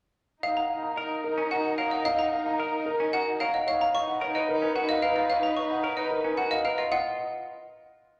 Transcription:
0.43 D#4 A#4 D#5 F5
0.56 F#5 A#5
0.70 D#4 F5
0.83 A#5
0.97 D#4 A#4 D#5
1.24 D#4 A#4
1.38 C#4
1.51 F#4 A#4 F#5
1.56 D#4
1.78 A#4 C#5 F5
1.84 D#4
1.91 D#5 F#5
2.05 D#5 F5
2.13 D#4
2.19 F#5 A#5
2.33 F5
2.41 D#4
2.46 A#5
2.59 A#4 D#5
2.70 D#4
2.86 A#4
2.97 C#4 D#4
3.13 F#4 A#4 F#5
3.26 D#4
3.40 A#4 C#5 F5
3.54 D#5 F#5
3.67 D#4 B4 C#5 F5
3.81 F5 A#5
3.94 D#4 D#5 C#6
4.08 F#5
4.21 D#4 A#4 C#5
4.35 D#4 B4 D#5
4.49 A#4
4.53 D#4
4.62 C#4 B4
4.75 F#4 A#4 F#5
4.81 D#4
4.89 D#5 F5
5.02 A#4 B4 F5
5.09 D#4
5.16 F4 D#5 F5
5.30 C#5 F5
5.38 D#4
5.43 F5 A#5
5.57 D#5 C#6
5.66 D#4
5.71 F#5
5.84 A#4 C#5
5.94 D#4 B4 D#5
6.11 A#4
6.22 C#4 D#4 B4
6.37 F#4 A#4 F#5
6.50 D#4 D#5 F5
6.64 A#4 B4 F5
6.78 F4 D#5 F5
6.91 F4 D#5 F#5

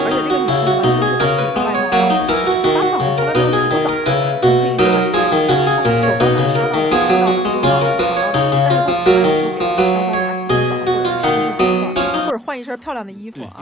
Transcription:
Already playing: D#3 C#4
0.11 D#4
0.30 F#4
0.48 C#3 E4
0.67 F#4
0.84 B2 D#4
1.02 G#4
1.20 C#3 C#4 A#4
1.38 B4
1.56 G#3 B3
1.75 C#5
1.92 F#3 A#3 F#4
2.10 D#4
2.29 E3 E4 A#4
2.47 F#4
2.64 D#3 F#4
2.82 F#4
3.00 C#3
3.18 A#4
3.35 B2 D#4 B4
3.53 G#4
3.71 D#3
3.89 A#4
4.06 C#3 E4 B4
4.43 B2 F#4
4.79 F#3 D#4 A#4
4.86 B4
4.93 A#4
5.14 F3 G#4
5.32 D#3
5.49 C#3 C#4 F#4
5.67 G#4
5.85 A#2 A#4
6.03 C#5
6.20 B2 D#4 B4
6.38 C#3
6.55 A#4
6.74 D#3
6.92 F3 B3 G#4
7.09 F#3
7.27 F#4
7.45 G#3
7.63 C#3 C#4 F4
7.81 A#4
7.99 F3 B4
8.17 C#5
8.34 C#3 D#4
8.52 C#3
8.70 F4
8.88 F3
9.06 F#3 F#4 A#4
9.24 D#3
9.60 F3
9.78 F#3 B4
10.14 C#5
10.50 B2 G#4 D#5
10.87 F#4
11.05 F4
11.23 D#3 D#4 F#5
11.59 F#3 B3 D#5
11.96 F3 C#4 F5
12.14 D#4

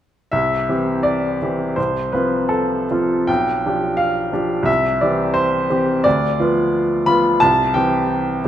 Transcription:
0.32 C2 E5
0.69 E3 C4 G4
1.03 D5
1.42 E3 C4 G4
1.76 C2 C5
2.12 F3 C4 F4 B4
2.49 A4
2.91 F3 C4 F4
3.27 B1 G5
3.66 F3 D4 G4
3.97 F5
4.32 F3 D4 G4
4.63 C2 E5
5.01 E3 C4 G4 D5
5.34 C5
5.70 E3 C4 G4
6.04 D2 D5
6.40 F3 B3 F4
7.06 F3 B3 F4 B5
7.40 C2 A5
7.74 E3 C4 G4 G5

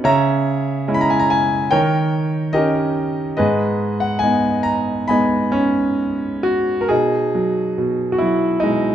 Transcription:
0.04 C#3 C#5 E5 A#5
0.88 G#3 C#4 E4
0.94 B5
1.01 A#5
1.10 G#5
1.19 A#5
1.30 G#5
1.71 D#3 A#4 C#5 G5
2.53 C#4 D#4 G4 A#4 D#5
3.37 G#2 G#4 B4 D#5
4.00 F#5
4.19 G#5
4.23 G#3 B3 D#4
4.63 A#5
5.08 G#3 B3 D#4 D#5 G#5 B5
5.52 C#4
6.43 F#4
6.81 A#4
6.89 B2 D#4 G#4
7.35 F#3
7.78 B2
8.12 F#4
8.18 F#3 E4
8.60 G#3 D#4
8.66 B2

